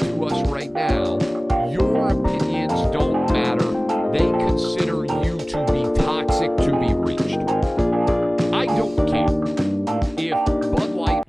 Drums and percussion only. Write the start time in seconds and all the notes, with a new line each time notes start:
0.00 snare, closed hi-hat
0.29 closed hi-hat
0.45 kick, snare, closed hi-hat
0.60 closed hi-hat
0.89 kick, closed hi-hat
1.05 closed hi-hat
1.20 snare, closed hi-hat
1.50 kick, closed hi-hat
1.80 kick, closed hi-hat
2.10 kick, closed hi-hat
2.27 snare
2.39 snare, closed hi-hat
2.69 closed hi-hat
2.84 kick, closed hi-hat
3.00 kick, closed hi-hat
3.28 kick, closed hi-hat
3.45 closed hi-hat
3.59 snare, closed hi-hat
3.89 closed hi-hat
4.19 kick, closed hi-hat
4.49 kick, closed hi-hat
4.78 snare, closed hi-hat
5.08 closed hi-hat
5.23 kick, snare, closed hi-hat
5.39 closed hi-hat
5.67 kick, closed hi-hat
5.84 closed hi-hat
5.99 snare, closed hi-hat
6.29 kick, closed hi-hat
6.58 kick, closed hi-hat
6.88 kick, closed hi-hat
7.05 snare
7.18 snare, closed hi-hat
7.48 closed hi-hat
7.63 kick, snare, closed hi-hat
7.79 kick, closed hi-hat
8.07 kick, closed hi-hat
8.38 snare, closed hi-hat
8.68 open hi-hat
8.98 kick, closed hi-hat
9.28 kick, closed hi-hat
9.45 snare
9.57 snare, closed hi-hat
9.87 closed hi-hat
10.02 kick, snare, closed hi-hat
10.18 closed hi-hat
10.46 kick, closed hi-hat
10.62 closed hi-hat
10.77 snare, closed hi-hat
11.07 kick, closed hi-hat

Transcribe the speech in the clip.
to us right now, your opinions don't matter. They consider you to be toxic to be reached. I don't care if Bud Light